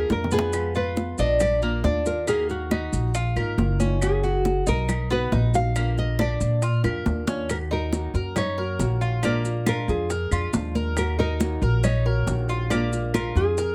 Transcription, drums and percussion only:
0.10 high bongo medium
0.10 high conga medium
0.10 maracas soft
0.24 low bongo medium
0.31 high conga medium
0.31 maracas medium
0.39 low bongo medium
0.53 high bongo medium
0.53 claves medium
0.53 maracas medium
0.75 high bongo soft
0.75 high conga soft
0.75 maracas soft
0.97 high bongo medium
0.97 high conga medium
0.97 maracas soft
1.18 high conga soft
1.18 maracas medium
1.40 high bongo medium
1.40 high conga soft
1.40 low conga medium
1.40 claves medium
1.40 maracas medium
1.62 high bongo soft
1.62 high conga soft
1.62 maracas soft
1.84 high bongo soft
1.84 low bongo medium
1.84 high conga medium
1.84 maracas soft
2.06 high bongo soft
2.06 maracas medium
2.27 high bongo medium
2.27 high conga soft
2.27 claves medium
2.27 maracas medium
2.49 high bongo soft
2.49 high conga soft
2.49 maracas soft
2.71 high bongo medium
2.71 high conga medium
2.71 claves medium
2.71 maracas soft
2.93 high conga soft
2.93 maracas medium
3.14 high bongo medium
3.14 high conga soft
3.14 maracas medium
3.36 high bongo soft
3.36 high conga soft
3.36 claves medium
3.36 maracas soft
3.58 high bongo soft
3.58 low bongo medium
3.58 high conga medium
3.58 maracas soft
3.80 high bongo soft
3.80 high conga medium
3.80 maracas medium
4.02 high bongo medium
4.02 high conga soft
4.02 claves medium
4.02 maracas medium
4.24 high bongo soft
4.24 high conga soft
4.24 maracas soft
4.45 high bongo medium
4.45 high conga medium
4.45 maracas soft
4.67 high conga soft
4.67 maracas medium
4.89 high bongo medium
4.89 high conga soft
4.89 low conga medium
4.89 claves medium
4.89 maracas medium
5.10 high bongo soft
5.10 high conga soft
5.10 maracas soft
5.32 high bongo soft
5.32 low bongo medium
5.32 high conga medium
5.32 maracas soft
5.54 high bongo soft
5.54 high conga soft
5.54 maracas medium
5.76 high bongo medium
5.76 high conga soft
5.76 claves medium
5.76 maracas medium
5.97 high bongo soft
5.97 high conga soft
5.97 maracas soft
6.19 high bongo medium
6.19 high conga loud
6.19 claves medium
6.19 maracas soft
6.41 high conga soft
6.41 maracas medium
6.62 high bongo medium
6.62 high conga soft
6.62 maracas medium
6.84 high bongo medium
6.84 high conga soft
6.84 claves medium
6.84 maracas soft
7.06 low bongo medium
7.06 high conga medium
7.06 maracas soft
7.27 low bongo loud
7.27 high conga medium
7.27 maracas medium
7.49 high bongo medium
7.49 high conga soft
7.49 claves medium
7.49 maracas medium
7.71 high bongo soft
7.71 high conga soft
7.93 high bongo medium
7.93 high conga loud
7.93 maracas medium
8.15 high conga soft
8.15 maracas soft
8.36 high bongo medium
8.36 high conga soft
8.36 low conga medium
8.36 claves medium
8.36 maracas medium
8.58 high bongo soft
8.58 high conga soft
8.79 high bongo soft
8.79 low bongo medium
8.79 high conga soft
8.79 maracas medium
9.01 high bongo soft
9.01 high conga soft
9.01 maracas soft
9.23 high bongo medium
9.23 high conga soft
9.23 claves medium
9.23 maracas medium
9.45 high bongo soft
9.45 high conga soft
9.45 maracas medium
9.66 high bongo medium
9.66 high conga loud
9.66 claves medium
9.66 maracas medium
9.89 high conga soft
9.89 maracas soft
10.10 high bongo medium
10.10 high conga soft
10.10 maracas medium
10.31 high bongo soft
10.31 high conga soft
10.31 claves medium
10.31 maracas medium
10.53 high bongo soft
10.53 low bongo medium
10.53 high conga medium
10.53 maracas medium
10.75 high bongo soft
10.75 high conga medium
10.75 maracas soft
10.97 high bongo medium
10.97 high conga soft
10.97 claves medium
10.97 maracas medium
11.19 high bongo soft
11.19 high conga soft
11.40 high bongo medium
11.40 high conga loud
11.40 maracas medium
11.62 high conga soft
11.62 maracas soft
11.84 high bongo medium
11.84 high conga soft
11.84 low conga medium
11.84 claves medium
11.84 maracas medium
12.06 high bongo soft
12.06 high conga soft
12.27 high bongo soft
12.27 low bongo medium
12.27 high conga soft
12.27 maracas medium
12.49 high bongo soft
12.49 high conga soft
12.49 maracas soft
12.71 high bongo medium
12.71 high conga soft
12.71 claves medium
12.71 maracas medium
12.92 high bongo soft
12.92 high conga soft
12.92 maracas medium
13.14 high bongo medium
13.14 high conga medium
13.14 claves medium
13.14 maracas medium
13.36 high conga soft
13.36 maracas soft
13.58 high bongo medium
13.58 high conga soft
13.58 maracas medium

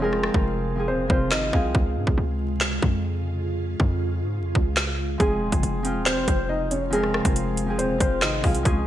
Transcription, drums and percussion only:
0.13 cross-stick medium
0.23 cross-stick loud
0.34 kick medium
1.10 kick loud
1.31 snare loud
1.31 clap medium
1.53 kick medium
1.75 kick loud
2.07 kick medium
2.61 snare loud
2.61 clap medium
2.83 kick medium
3.80 kick medium
4.55 kick loud
4.77 snare loud
4.77 clap medium
5.20 kick loud
5.20 closed hi-hat soft
5.52 kick medium
5.52 closed hi-hat medium
5.63 closed hi-hat medium
5.85 closed hi-hat medium
6.06 snare loud
6.06 clap medium
6.06 closed hi-hat medium
6.28 kick medium
6.28 closed hi-hat medium
6.71 closed hi-hat medium
6.93 closed hi-hat medium
7.03 cross-stick medium
7.14 cross-stick loud
7.25 kick medium
7.25 closed hi-hat medium
7.36 closed hi-hat medium
7.57 closed hi-hat medium
7.79 closed hi-hat medium
8.00 kick medium
8.00 closed hi-hat medium
8.22 snare loud
8.22 clap medium
8.44 kick medium
8.44 open hi-hat soft
8.54 closed hi-hat medium
8.65 kick loud
8.65 closed hi-hat medium

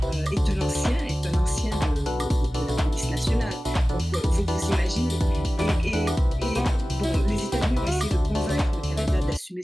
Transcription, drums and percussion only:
0.02 closed hi-hat soft
0.02 tambourine soft
0.12 open hi-hat loud
0.26 closed hi-hat soft
0.26 tambourine medium
0.26 high woodblock medium
0.37 kick loud
0.37 closed hi-hat medium
0.37 tambourine medium
0.51 closed hi-hat soft
0.51 tambourine soft
0.61 open hi-hat loud
0.75 closed hi-hat soft
0.75 tambourine medium
0.85 kick loud
0.85 clap loud
0.85 closed hi-hat medium
0.85 tambourine medium
0.99 closed hi-hat soft
0.99 tambourine soft
1.09 open hi-hat loud
1.23 closed hi-hat soft
1.23 tambourine medium
1.33 kick loud
1.33 closed hi-hat medium
1.33 tambourine medium
1.47 closed hi-hat soft
1.47 tambourine soft
1.58 kick medium
1.58 open hi-hat loud
1.72 clap soft
1.72 closed hi-hat soft
1.72 tambourine medium
1.81 kick loud
1.81 clap loud
1.81 closed hi-hat medium
1.81 tambourine medium
1.96 closed hi-hat soft
1.96 tambourine soft
2.06 open hi-hat loud
2.20 closed hi-hat soft
2.20 tambourine medium
2.20 high woodblock medium
2.30 kick loud
2.30 closed hi-hat medium
2.30 tambourine medium
2.44 closed hi-hat soft
2.44 tambourine soft
2.54 open hi-hat loud
2.68 closed hi-hat soft
2.68 tambourine medium
2.78 kick loud
2.78 clap loud
2.78 closed hi-hat medium
2.78 tambourine medium
2.92 closed hi-hat soft
2.92 tambourine soft
3.03 open hi-hat loud
3.17 closed hi-hat soft
3.17 tambourine medium
3.27 kick loud
3.27 closed hi-hat medium
3.27 tambourine medium
3.41 closed hi-hat soft
3.41 tambourine soft
3.51 open hi-hat loud
3.65 closed hi-hat soft
3.65 tambourine medium
3.75 kick loud
3.75 clap loud
3.75 closed hi-hat medium
3.89 closed hi-hat soft
3.89 tambourine soft
4.00 open hi-hat loud
4.14 closed hi-hat soft
4.14 tambourine medium
4.14 high woodblock medium
4.24 kick loud
4.24 closed hi-hat medium
4.24 tambourine medium
4.38 closed hi-hat soft
4.38 tambourine soft
4.48 open hi-hat loud
4.62 closed hi-hat soft
4.62 tambourine medium
4.72 kick loud
4.72 clap loud
4.72 closed hi-hat medium
4.72 tambourine medium
4.86 closed hi-hat soft
4.86 tambourine soft
4.96 open hi-hat loud
5.10 closed hi-hat soft
5.10 tambourine medium
5.20 kick loud
5.20 closed hi-hat medium
5.20 tambourine medium
5.34 closed hi-hat soft
5.34 tambourine soft
5.45 kick medium
5.45 open hi-hat loud
5.59 clap soft
5.59 closed hi-hat soft
5.59 tambourine medium
5.69 kick loud
5.69 clap loud
5.69 closed hi-hat medium
5.69 tambourine medium
5.83 closed hi-hat soft
5.83 tambourine soft
5.93 open hi-hat loud
6.07 closed hi-hat soft
6.07 tambourine medium
6.07 high woodblock medium
6.17 kick loud
6.17 closed hi-hat medium
6.31 closed hi-hat soft
6.31 tambourine soft
6.42 open hi-hat loud
6.55 closed hi-hat soft
6.55 tambourine medium
6.66 kick loud
6.66 clap loud
6.66 closed hi-hat medium
6.66 tambourine medium
6.79 closed hi-hat soft
6.79 tambourine soft
6.90 open hi-hat loud
7.03 closed hi-hat soft
7.03 tambourine medium
7.14 kick loud
7.14 closed hi-hat medium
7.14 tambourine medium
7.28 closed hi-hat soft
7.28 tambourine soft
7.38 open hi-hat loud
7.52 closed hi-hat soft
7.52 tambourine medium
7.62 kick loud
7.62 clap loud
7.62 closed hi-hat medium
7.62 tambourine medium
7.77 closed hi-hat soft
7.77 tambourine soft
7.87 open hi-hat loud
8.01 closed hi-hat soft
8.01 tambourine medium
8.01 high woodblock medium
8.11 kick loud
8.11 closed hi-hat medium
8.11 tambourine medium
8.25 closed hi-hat soft
8.25 tambourine soft
8.35 open hi-hat loud
8.49 closed hi-hat soft
8.49 tambourine medium
8.59 kick loud
8.59 clap loud
8.59 closed hi-hat medium
8.59 tambourine medium
8.73 closed hi-hat soft
8.73 tambourine soft
8.84 open hi-hat loud
8.97 closed hi-hat soft
8.97 tambourine medium
9.08 kick loud
9.08 closed hi-hat medium
9.08 tambourine medium
9.21 closed hi-hat soft
9.21 tambourine soft
9.32 kick medium
9.32 open hi-hat loud

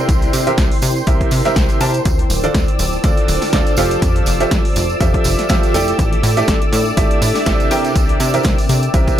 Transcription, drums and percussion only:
0.09 kick loud
0.09 closed hi-hat medium
0.09 tambourine medium
0.22 closed hi-hat soft
0.22 tambourine soft
0.33 open hi-hat loud
0.33 tambourine medium
0.47 closed hi-hat soft
0.47 tambourine soft
0.57 kick loud
0.57 snare loud
0.57 closed hi-hat medium
0.57 tambourine soft
0.71 open hi-hat medium
0.82 open hi-hat loud
0.82 tambourine medium
0.96 tambourine soft
1.07 kick loud
1.07 closed hi-hat medium
1.07 tambourine soft
1.21 kick medium
1.21 closed hi-hat soft
1.31 open hi-hat loud
1.31 tambourine medium
1.45 snare soft
1.45 closed hi-hat soft
1.45 tambourine soft
1.56 kick loud
1.56 snare loud
1.56 closed hi-hat medium
1.56 tambourine medium
1.69 closed hi-hat soft
1.69 tambourine soft
1.81 open hi-hat loud
1.81 tambourine loud
1.94 closed hi-hat soft
1.94 tambourine soft
2.05 kick loud
2.05 closed hi-hat medium
2.05 tambourine medium
2.19 closed hi-hat soft
2.30 open hi-hat loud
2.30 tambourine medium
2.44 closed hi-hat soft
2.44 tambourine soft
2.54 kick loud
2.54 snare loud
2.54 closed hi-hat medium
2.54 tambourine soft
2.68 closed hi-hat soft
2.79 open hi-hat loud
2.79 tambourine medium
2.93 tambourine soft
3.04 kick loud
3.04 closed hi-hat medium
3.04 tambourine soft
3.17 closed hi-hat soft
3.28 open hi-hat loud
3.28 tambourine medium
3.42 snare soft
3.42 open hi-hat medium
3.42 tambourine soft
3.53 kick loud
3.53 snare loud
3.53 closed hi-hat medium
3.53 tambourine medium
3.67 closed hi-hat soft
3.67 tambourine soft
3.77 open hi-hat loud
3.77 tambourine medium
3.91 closed hi-hat soft
3.91 tambourine soft
4.02 kick loud
4.02 closed hi-hat medium
4.02 tambourine soft
4.16 closed hi-hat soft
4.26 open hi-hat loud
4.26 tambourine medium
4.40 closed hi-hat soft
4.40 tambourine soft
4.51 kick loud
4.51 snare loud
4.51 closed hi-hat medium
4.51 tambourine soft
4.65 open hi-hat medium
4.76 open hi-hat loud
4.76 tambourine medium
4.89 tambourine soft
5.00 kick loud
5.00 closed hi-hat medium
5.00 tambourine soft
5.14 kick medium
5.14 closed hi-hat soft
5.24 open hi-hat loud
5.24 tambourine medium
5.39 snare soft
5.39 closed hi-hat soft
5.39 tambourine soft
5.49 kick loud
5.49 snare loud
5.49 closed hi-hat medium
5.49 tambourine soft
5.63 closed hi-hat soft
5.63 tambourine soft
5.74 open hi-hat medium
5.74 tambourine loud
5.88 closed hi-hat soft
5.88 tambourine soft
5.99 kick loud
5.99 closed hi-hat medium
5.99 tambourine soft
6.13 closed hi-hat soft
6.23 open hi-hat loud
6.23 tambourine medium
6.37 closed hi-hat soft
6.37 tambourine soft
6.47 kick loud
6.47 snare loud
6.47 closed hi-hat medium
6.47 tambourine soft
6.62 closed hi-hat soft
6.73 open hi-hat loud
6.73 tambourine medium
6.85 tambourine soft
6.97 kick loud
6.97 closed hi-hat medium
6.97 tambourine soft
7.11 closed hi-hat soft
7.22 open hi-hat loud
7.22 tambourine medium
7.35 snare soft
7.35 open hi-hat medium
7.35 tambourine soft
7.46 kick loud
7.46 snare loud
7.46 closed hi-hat medium
7.46 tambourine soft
7.60 closed hi-hat soft
7.60 tambourine soft
7.71 open hi-hat loud
7.71 tambourine medium
7.84 closed hi-hat soft
7.84 tambourine soft
7.96 kick loud
7.96 closed hi-hat loud
7.96 tambourine medium
8.09 closed hi-hat soft
8.20 open hi-hat loud
8.20 tambourine medium
8.34 closed hi-hat soft
8.34 tambourine soft
8.43 kick loud
8.43 snare loud
8.43 closed hi-hat medium
8.43 tambourine soft
8.58 open hi-hat medium
8.58 tambourine soft
8.69 open hi-hat loud
8.69 tambourine medium
8.83 closed hi-hat soft
8.83 tambourine soft
8.94 kick loud
8.94 closed hi-hat medium
8.94 tambourine medium
9.07 kick medium
9.07 closed hi-hat soft
9.07 tambourine soft

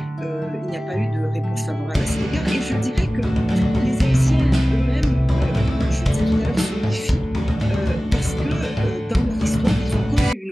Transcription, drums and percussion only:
1.95 kick medium
1.95 floor tom medium
1.95 crash medium
2.08 floor tom medium
2.21 floor tom medium
2.33 floor tom medium
2.47 snare medium
2.72 mid tom medium
2.98 kick medium
2.98 floor tom medium
3.23 floor tom medium
3.36 floor tom medium
3.49 mid tom medium
3.62 floor tom medium
3.75 floor tom medium
4.00 kick medium
4.00 floor tom medium
4.14 floor tom medium
4.26 floor tom medium
4.39 floor tom medium
4.52 snare medium
5.03 kick medium
5.03 floor tom medium
5.29 floor tom medium
5.42 floor tom medium
5.55 mid tom medium
5.68 floor tom medium
5.81 floor tom medium
6.06 kick medium
6.06 floor tom medium
6.19 floor tom medium
6.32 floor tom medium
6.45 floor tom medium
6.57 snare medium
6.83 mid tom medium
7.09 kick loud
7.09 floor tom medium
7.35 floor tom medium
7.48 floor tom medium
7.61 mid tom medium
7.74 floor tom medium
7.87 floor tom medium
8.12 kick loud
8.12 floor tom medium
8.25 floor tom medium
8.38 floor tom medium
8.51 floor tom medium
8.77 mid tom medium
9.15 kick loud
9.15 floor tom medium
9.41 floor tom medium
9.54 floor tom medium
9.67 snare medium
9.67 mid tom medium
9.92 floor tom medium
9.92 mid tom medium
10.18 kick loud
10.18 crash loud

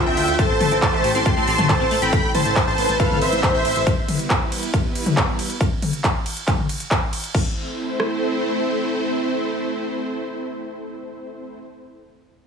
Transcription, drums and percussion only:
0.17 open hi-hat loud
0.17 ride medium
0.28 closed hi-hat medium
0.39 kick loud
0.39 closed hi-hat medium
0.61 open hi-hat loud
0.61 mid tom medium
0.61 ride medium
0.71 closed hi-hat medium
0.82 kick loud
0.82 clap loud
0.82 closed hi-hat medium
1.04 open hi-hat loud
1.04 ride medium
1.15 closed hi-hat medium
1.26 kick loud
1.26 closed hi-hat medium
1.48 open hi-hat loud
1.48 ride medium
1.58 closed hi-hat medium
1.58 mid tom medium
1.69 kick loud
1.69 clap loud
1.69 closed hi-hat medium
1.91 open hi-hat medium
1.91 ride medium
2.02 closed hi-hat medium
2.13 kick loud
2.13 closed hi-hat medium
2.35 open hi-hat loud
2.35 mid tom medium
2.35 ride medium
2.45 closed hi-hat medium
2.56 kick loud
2.56 clap loud
2.56 closed hi-hat medium
2.78 open hi-hat medium
2.78 ride medium
2.89 closed hi-hat medium
3.00 kick loud
3.00 closed hi-hat medium
3.11 mid tom medium
3.21 open hi-hat loud
3.21 ride medium
3.32 closed hi-hat medium
3.43 kick loud
3.43 clap loud
3.43 closed hi-hat medium
3.65 open hi-hat medium
3.65 ride medium
3.76 closed hi-hat medium
3.87 kick loud
3.87 closed hi-hat medium
4.08 open hi-hat loud
4.08 mid tom medium
4.08 ride medium
4.19 closed hi-hat medium
4.30 kick loud
4.30 clap loud
4.30 closed hi-hat medium
4.52 open hi-hat medium
4.52 ride medium
4.63 closed hi-hat medium
4.74 kick loud
4.74 closed hi-hat medium
4.95 open hi-hat loud
4.95 ride medium
5.06 closed hi-hat medium
5.06 mid tom medium
5.17 kick loud
5.17 clap loud
5.17 closed hi-hat medium
5.39 open hi-hat medium
5.39 ride medium
5.50 closed hi-hat medium
5.61 kick loud
5.61 closed hi-hat medium
5.82 open hi-hat medium
5.82 mid tom medium
5.82 ride medium
5.93 closed hi-hat medium
6.04 kick loud
6.04 clap loud
6.04 closed hi-hat medium
6.26 open hi-hat loud
6.26 ride medium
6.37 closed hi-hat medium
6.48 kick loud
6.48 clap medium
6.48 closed hi-hat medium
6.59 mid tom medium
6.69 open hi-hat loud
6.69 ride medium
6.80 closed hi-hat medium
6.91 kick loud
6.91 clap loud
6.91 closed hi-hat medium
7.13 open hi-hat medium
7.13 ride medium
7.24 closed hi-hat medium
7.35 kick loud
7.35 crash medium
8.00 cross-stick medium

